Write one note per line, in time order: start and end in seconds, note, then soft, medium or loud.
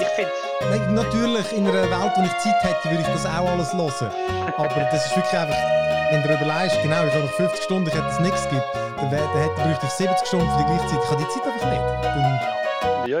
0.00 0.20 G#4 soft
0.00 0.21 C#5 soft
0.00 0.19 D#5 medium
0.00 0.20 F5 soft
0.20 0.43 F4 soft
0.20 0.43 G#4 soft
0.20 0.61 C#5 medium
0.20 0.43 C#5 medium
0.20 0.42 F5 medium
0.43 0.60 G#4 soft
0.43 0.61 C#5 soft
0.43 0.62 F5 soft
0.61 1.14 C2 medium
0.61 1.00 D#4 medium
0.61 1.00 G#4 medium
0.61 1.01 C5 medium
0.61 1.02 C5 medium
0.61 1.01 D#5 medium
1.01 1.23 D#4 medium
1.01 1.23 G#4 medium
1.01 1.24 C5 medium
1.01 1.22 D#5 medium
1.24 1.43 G#4 soft
1.24 1.43 C5 soft
1.24 1.42 D#5 medium
1.43 1.64 D#4 medium
1.43 1.65 G#4 medium
1.43 1.65 C5 medium
1.43 1.63 D#5 medium
1.64 1.83 G#4 soft
1.64 2.02 A#4 medium
1.64 1.83 C5 soft
1.64 1.83 D#5 soft
1.83 1.97 A#1 medium
1.83 2.24 F4 medium
1.83 2.23 A#4 medium
1.83 2.25 C#5 medium
1.83 2.25 F5 medium
2.04 2.23 F#5 medium
2.22 2.46 F4 medium
2.22 2.45 A#4 medium
2.22 2.44 C#5 medium
2.22 2.63 F5 medium
2.22 2.44 F5 medium
2.45 2.62 A#4 soft
2.45 2.63 C#5 soft
2.45 2.63 F5 soft
2.63 2.85 F4 medium
2.63 2.85 A#4 medium
2.63 2.85 C#5 medium
2.63 3.04 D#5 medium
2.63 2.84 F5 medium
2.85 3.04 A#4 soft
2.85 3.03 C#5 soft
2.85 3.04 F5 soft
3.04 3.58 C#2 medium
3.04 3.45 F4 medium
3.04 3.45 G#4 medium
3.04 3.47 C#5 medium
3.04 3.46 F5 medium
3.46 3.68 F4 medium
3.46 3.68 G#4 medium
3.46 3.69 C#5 medium
3.46 3.67 F5 medium
3.69 3.86 G#4 soft
3.69 3.87 C#5 soft
3.69 3.87 F5 soft
3.87 4.10 F4 medium
3.87 4.10 G#4 medium
3.87 4.10 C#5 medium
3.87 4.09 F5 medium
4.09 4.48 F#4 medium
4.09 4.28 G#4 soft
4.09 4.27 C#5 soft
4.09 4.29 F5 soft
4.28 4.43 F#2 medium
4.28 4.69 F#4 medium
4.28 4.70 A#4 medium
4.28 4.69 C#5 medium
4.28 4.71 F#5 medium
4.52 7.93 D#5 medium
4.70 4.92 F#4 medium
4.70 4.92 A#4 medium
4.70 4.92 C#5 medium
4.70 4.91 F#5 medium
4.92 5.10 A#4 soft
4.92 5.11 C#5 soft
4.92 5.11 F#5 soft
5.10 5.33 F#4 medium
5.10 5.33 A#4 medium
5.10 5.33 C#5 medium
5.10 5.31 F#5 medium
5.32 5.50 A#4 soft
5.32 5.51 C#5 soft
5.32 5.51 F#5 soft
5.51 6.04 D#2 medium
5.51 5.90 D#4 medium
5.51 5.90 A#4 medium
5.51 5.92 D#5 medium
5.51 5.91 F#5 medium
5.90 6.12 D#4 medium
5.90 6.13 A#4 medium
5.90 6.12 D#5 medium
5.90 6.11 F#5 medium
6.12 6.31 A#4 soft
6.12 6.31 D#5 medium
6.12 6.31 F#5 medium
6.32 6.53 D#4 medium
6.32 6.54 A#4 medium
6.32 6.54 D#5 medium
6.32 6.53 F#5 medium
6.55 6.72 A#4 soft
6.55 6.72 D#5 soft
6.55 6.72 F#5 soft
6.72 6.86 G#1 medium
6.72 7.10 D#4 medium
6.72 7.11 G#4 medium
6.72 7.11 C5 medium
6.72 7.12 D#5 medium
7.12 7.51 D#4 medium
7.12 7.52 G#4 medium
7.12 7.52 C5 medium
7.12 7.52 D#5 medium
7.52 7.91 D#4 medium
7.52 7.92 G#4 medium
7.52 7.92 C5 medium
7.52 7.93 D#5 medium
7.92 8.46 C#2 medium
7.92 8.31 F4 medium
7.92 8.30 G#4 medium
7.92 8.32 C#5 medium
7.92 8.98 C#5 medium
7.92 8.32 F5 medium
8.32 8.55 F4 soft
8.32 8.55 G#4 medium
8.32 8.54 C#5 medium
8.32 8.53 F5 medium
8.55 8.73 G#4 soft
8.55 8.75 C#5 soft
8.55 8.74 F5 soft
8.74 8.94 A#2 medium
8.74 8.97 F4 medium
8.74 8.97 G#4 soft
8.74 8.97 C#5 soft
8.74 8.96 F5 medium
8.97 9.14 G#2 medium
8.97 9.06 G#4 medium
8.97 9.17 G#4 soft
8.97 9.17 C#5 soft
8.97 9.17 F5 soft
9.16 9.70 F#2 medium
9.16 9.58 F#4 medium
9.16 9.58 A#4 medium
9.16 9.56 A#4 medium
9.16 9.59 C#5 medium
9.16 9.61 F#5 medium
9.58 9.81 F#4 medium
9.58 9.81 A#4 medium
9.58 9.81 C#5 medium
9.58 9.80 D#5 medium
9.58 9.80 F#5 medium
9.81 10.00 A#4 soft
9.81 9.97 C#5 medium
9.81 10.00 C#5 soft
9.81 10.00 F#5 soft
9.98 10.22 F#4 medium
9.98 10.22 A#4 medium
9.98 10.19 C#5 medium
9.98 10.21 C#5 medium
9.98 10.20 F#5 medium
10.21 10.38 A#4 soft
10.21 10.41 B4 medium
10.21 10.39 C#5 soft
10.21 10.39 F#5 soft
10.39 10.92 C#2 medium
10.39 10.81 F#4 medium
10.39 10.80 A#4 medium
10.39 11.43 A#4 medium
10.39 10.80 C#5 medium
10.39 10.82 F#5 medium
10.81 11.20 F#4 medium
10.81 11.19 A#4 medium
10.81 11.20 C#5 medium
10.81 11.21 F#5 medium
11.21 11.43 F#4 medium
11.21 11.43 A#4 medium
11.21 11.42 C#5 medium
11.21 11.41 F#5 medium
11.42 11.61 A#4 medium
11.42 11.61 A#4 soft
11.42 11.62 C#5 soft
11.42 11.61 F#5 soft
11.61 12.14 B1 medium
11.61 12.02 D#4 medium
11.61 12.03 B4 medium
11.61 12.02 D#5 medium
11.61 12.02 F#5 medium
11.65 12.04 B4 medium
12.03 12.24 D#4 medium
12.03 12.24 B4 medium
12.03 12.23 D#5 medium
12.03 12.22 F#5 medium
12.03 12.25 F#5 medium
12.24 12.40 B4 soft
12.24 12.41 D#5 soft
12.24 12.44 F5 medium
12.24 12.42 F#5 medium
12.41 12.64 D#4 medium
12.41 12.64 B4 medium
12.41 12.63 D#5 medium
12.41 12.62 F#5 medium
12.46 12.66 D#5 medium
12.63 12.80 B4 soft
12.63 12.80 D#5 soft
12.63 12.81 F#5 soft
12.67 12.85 C#5 medium
12.81 13.06 F#2 medium
12.81 13.06 D#4 medium
12.81 13.06 B4 medium
12.81 13.06 D#5 medium
12.81 13.06 F#5 medium
12.86 13.06 B4 medium